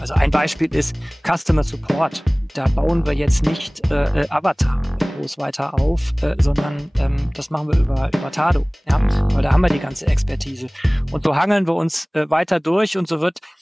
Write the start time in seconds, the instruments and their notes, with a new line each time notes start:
0.16 upright bass D2, kick, closed hi-hat
0.32 snare, closed hi-hat
0.55 muted upright bass stroke, closed hi-hat
0.71 upright bass A#1, closed hi-hat
0.94 closed hi-hat
1.11 closed hi-hat
1.33 closed hi-hat
1.49 upright bass A1, kick, closed hi-hat
1.72 closed hi-hat
1.89 snare, closed hi-hat
2.11 snare, closed hi-hat
2.27 kick, closed hi-hat
2.50 closed hi-hat
2.66 upright bass G1, kick, closed hi-hat
2.89 closed hi-hat
3.06 closed hi-hat
3.28 upright bass A#1, kick, closed hi-hat
3.44 snare, closed hi-hat
3.67 muted upright bass stroke, closed hi-hat
3.84 upright bass G1, kick, closed hi-hat
4.06 closed hi-hat
4.23 closed hi-hat
4.44 closed hi-hat
4.60 upright bass F1, kick, closed hi-hat
4.84 closed hi-hat
5.00 snare, closed hi-hat
5.23 closed hi-hat
5.40 closed hi-hat
5.62 closed hi-hat
5.78 upright bass A#1, kick, closed hi-hat
6.01 closed hi-hat
6.18 closed hi-hat
6.39 upright bass D2, kick, closed hi-hat
6.56 snare, closed hi-hat
6.78 muted upright bass stroke, closed hi-hat
6.95 upright bass A#1, closed hi-hat
7.18 closed hi-hat
7.35 closed hi-hat
7.57 closed hi-hat
7.73 upright bass A1, kick, closed hi-hat
7.96 closed hi-hat
8.13 snare, closed hi-hat
8.36 snare, closed hi-hat
8.50 kick, closed hi-hat
8.74 closed hi-hat
8.89 upright bass G1, kick, closed hi-hat
9.13 closed hi-hat
9.30 closed hi-hat
9.51 upright bass A#1, kick, closed hi-hat
9.68 snare, closed hi-hat
9.90 muted upright bass stroke, closed hi-hat
10.07 upright bass G1, kick, closed hi-hat
10.29 closed hi-hat
10.46 closed hi-hat
10.68 closed hi-hat
10.84 upright bass F1, kick, closed hi-hat
11.08 closed hi-hat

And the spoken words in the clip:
Also ein Beispiel ist Customer Support. Da bauen wir jetzt nicht äh, äh Avatar groß weiter auf, äh, sondern ähm, das machen wir über, über Tado, ja, mhm. weil da haben wir die ganze Expertise. Und so hangeln wir uns äh, weiter durch und so wird